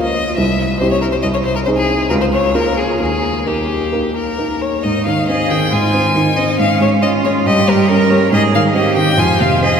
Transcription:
0.00 0.40 C#2 soft
0.00 0.33 A#3 soft
0.00 0.34 F4 soft
0.00 0.34 A#4 soft
0.00 0.36 D#5 medium
0.37 0.79 C2 soft
0.37 0.79 E5 medium
0.80 1.20 C4 soft
0.80 1.20 E4 soft
0.80 1.20 G4 soft
0.80 0.91 C5 medium
0.92 1.01 C#5 medium
1.02 1.06 A#4 medium
1.12 1.17 C5 medium
1.22 1.65 C2 soft
1.22 1.27 D#5 medium
1.34 1.38 C#5 medium
1.44 1.55 C5 medium
1.56 1.60 A#4 medium
1.66 2.06 C4 soft
1.66 2.06 D#4 soft
1.66 2.07 G#4 soft
1.66 1.70 C5 medium
1.77 2.09 G#4 medium
2.10 2.53 C#2 medium
2.10 2.14 A#4 medium
2.21 2.26 C5 medium
2.33 2.56 C#5 medium
2.55 2.96 A#3 soft
2.55 2.96 F4 soft
2.55 2.79 A#4 medium
2.55 2.96 A#4 soft
2.78 3.00 G#4 medium
3.00 3.45 D#2 soft
3.00 3.49 G#4 medium
3.46 3.88 A#3 soft
3.46 3.89 D#4 soft
3.46 4.15 G4 soft
3.46 3.89 A#4 soft
3.92 4.35 A#3 soft
3.92 4.35 D#4 soft
3.92 4.35 A#4 soft
4.16 4.63 A#4 soft
4.38 4.80 A#3 soft
4.38 4.81 D#4 soft
4.38 4.81 A#4 soft
4.62 4.85 C#5 soft
4.83 5.70 G#2 soft
4.83 5.25 D#4 soft
4.83 5.05 D#5 soft
5.06 5.42 D#3 soft
5.06 5.28 F5 medium
5.28 5.64 C4 soft
5.28 5.71 G#4 soft
5.28 5.51 D#5 medium
5.50 5.86 D#3 soft
5.50 5.74 G5 medium
5.72 6.56 G#2 soft
5.72 6.17 F4 soft
5.72 6.38 G#5 medium
5.94 6.29 C4 soft
6.15 6.50 D#3 soft
6.15 6.60 D#4 soft
6.37 6.59 C4 soft
6.37 6.58 D#5 medium
6.59 7.44 G#2 soft
6.59 7.02 C#4 soft
6.59 6.80 F5 medium
6.80 7.16 G#3 soft
6.80 6.90 C#5 medium
7.02 7.37 C#4 soft
7.02 7.48 F4 medium
7.02 7.11 D#5 medium
7.24 7.46 G#3 soft
7.24 7.33 C#5 medium
7.46 8.30 G2 medium
7.46 7.92 G4 soft
7.46 7.71 D#5 medium
7.68 8.02 G3 soft
7.68 8.12 A#4 medium
7.89 8.24 C#4 soft
7.89 8.32 A#4 medium
8.10 8.32 G3 soft
8.10 8.32 C#5 medium
8.32 9.16 G#2 soft
8.32 8.75 G#4 medium
8.32 8.42 D#5 medium
8.54 8.88 D#3 soft
8.54 8.63 F5 medium
8.74 9.10 C4 soft
8.74 9.20 G4 medium
8.74 8.96 D#5 medium
8.97 9.19 D#3 soft
8.97 9.21 G5 medium
9.18 9.80 F2 medium
9.18 9.62 F4 soft
9.18 9.42 G#5 medium
9.40 9.76 C3 soft
9.40 9.63 F5 medium
9.62 9.80 C4 soft
9.62 9.80 G#4 soft
9.62 9.80 D#5 medium

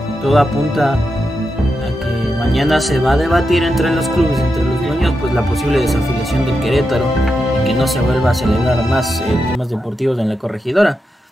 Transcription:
0.00 1.54 E3 medium
0.00 1.55 C4 medium
0.00 1.59 E4 medium
0.00 1.59 D5 medium
0.00 1.56 E6 medium
0.08 0.17 A2 soft
0.08 0.21 A3 medium
0.29 0.39 A1 medium
0.29 0.42 A2 medium
0.29 0.38 A2 medium
0.29 taiko medium
0.52 0.60 A2 soft
0.52 0.65 A3 medium
0.73 0.82 A1 medium
0.73 0.82 A1 soft
0.73 0.86 A2 medium
0.73 0.82 A2 soft
0.94 1.07 A2 medium
0.94 1.03 A2 medium
0.94 taiko medium
1.16 1.25 A1 soft
1.16 1.24 A1 medium
1.16 1.24 A2 soft
1.16 1.29 A2 medium
1.37 1.46 A2 medium
1.37 1.50 A3 medium
1.58 1.67 C2 medium
1.58 1.72 C2 medium
1.58 1.68 C2 medium
1.58 1.66 C3 medium
1.58 4.84 E3 medium
1.58 4.84 C4 medium
1.58 3.30 G4 medium
1.58 2.00 C5 medium
1.58 3.27 G6 loud
1.58 taiko loud
1.80 1.93 C2 medium
2.01 2.14 C2 medium
2.01 2.44 D5 medium
2.01 3.29 G6 soft
2.01 taiko low medium
2.23 2.36 C2 soft
2.23 2.31 C3 soft
2.44 2.53 C2 medium
2.44 2.58 C2 loud
2.44 2.52 C3 medium
2.44 2.87 E5 medium
2.44 taiko medium
2.66 2.79 C2 medium
2.66 2.74 C3 medium
2.88 3.01 C2 medium
2.88 2.96 C2 medium
2.88 2.97 C2 medium
2.88 2.96 C3 soft
2.88 3.30 G5 medium
3.08 3.22 C2 medium
3.08 3.17 C3 medium
3.08 taiko medium
3.30 3.43 C2 medium
3.30 3.39 C2 medium
3.30 3.39 C2 soft
3.30 3.38 C3 medium
3.30 4.98 E4 loud
3.30 3.73 A5 medium
3.30 5.02 E6 medium
3.30 5.84 G6 medium
3.30 taiko low soft
3.51 3.60 C3 medium
3.51 3.65 C3 medium
3.51 taiko low soft
3.73 3.86 C2 medium
3.73 3.81 C2 medium
3.73 3.82 C2 medium
3.73 3.81 C3 medium
3.73 4.16 G5 medium
3.73 taiko medium
3.94 4.02 C3 soft
3.94 4.08 C3 medium
4.16 4.24 C2 medium
4.16 4.25 C2 medium
4.16 4.30 C2 medium
4.16 4.24 C3 medium
4.16 4.59 E5 medium
4.16 taiko low medium
4.37 4.51 C2 medium
4.37 4.45 C3 medium
4.37 taiko medium
4.58 4.67 C2 medium
4.58 4.72 C2 medium
4.58 4.67 C3 soft
4.58 5.01 G5 medium
4.80 4.88 C3 medium
4.80 4.93 C3 medium
5.01 5.14 C2 medium
5.01 5.10 C2 medium
5.01 5.09 C3 medium
5.01 8.40 E3 medium
5.01 8.40 C4 medium
5.01 6.70 D4 medium
5.01 5.44 A5 medium
5.01 6.69 D6 loud
5.01 taiko loud
5.23 5.36 C2 medium
5.44 5.57 C2 medium
5.44 5.87 G5 medium
5.44 taiko low medium
5.65 5.78 C2 medium
5.65 5.74 C3 medium
5.87 6.00 C2 medium
5.87 5.95 C2 medium
5.87 5.96 C3 medium
5.87 6.30 F5 medium
5.87 taiko medium
6.08 6.21 C2 medium
6.08 6.17 C3 medium
6.29 6.38 C2 medium
6.29 6.43 C2 medium
6.29 6.39 C2 medium
6.29 6.38 C3 medium
6.29 6.71 E5 medium
6.51 6.64 C2 loud
6.51 6.59 C3 medium
6.51 taiko medium
6.72 6.85 C2 medium
6.72 6.82 C2 medium
6.72 6.81 C3 medium
6.72 8.44 C4 loud
6.72 7.57 E5 medium
6.72 8.45 C6 loud
6.72 taiko low medium
6.93 7.06 C3 medium
6.93 7.02 C3 medium
6.93 taiko low medium
7.15 7.24 C2 medium
7.15 7.28 C2 medium
7.15 7.25 C2 loud
7.15 7.24 C3 medium
7.15 9.55 G6 medium
7.15 taiko medium
7.37 7.45 C3 medium
7.37 7.50 C3 medium
7.58 7.67 C2 medium
7.58 7.72 C2 medium
7.58 7.68 C2 medium
7.58 7.66 C3 medium
7.58 8.01 G5 medium
7.58 taiko low-mid medium
7.80 7.93 C2 medium
7.80 7.88 C3 loud
7.80 taiko mid medium
8.00 8.10 C2 medium
8.00 8.14 C2 medium
8.00 8.10 C2 medium
8.00 8.09 C3 medium
8.00 8.43 A5 medium
8.00 taiko mid loud
8.23 8.31 C3 medium
8.23 8.36 C3 medium
8.23 taiko low loud
8.44 8.53 E1 medium
8.44 8.54 E1 medium
8.44 8.57 E2 medium
8.44 8.53 E2 medium
8.44 9.55 G3 medium
8.44 9.55 B3 loud
8.44 9.30 E4 medium
8.44 9.28 G5 medium
8.44 9.28 E6 loud
8.44 9.55 E6 medium
8.44 taiko loud
8.66 8.79 E2 medium
8.87 9.00 E2 medium
8.87 taiko low medium
9.09 9.17 E2 medium
9.09 9.22 E2 medium
9.29 9.38 E1 medium
9.29 9.39 E1 loud
9.29 9.43 E2 loud
9.29 9.38 E2 loud
9.29 9.55 B4 loud
9.29 9.55 A5 loud
9.29 9.55 B6 loud
9.29 taiko medium
9.52 9.55 E2 medium

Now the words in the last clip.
todo apunta a que mañana se va a debatir entre los clubes, entre los dueños, pues la posible desafiliación del Querétaro y que no se vuelva a celebrar más eh, temas deportivos en la corregidora.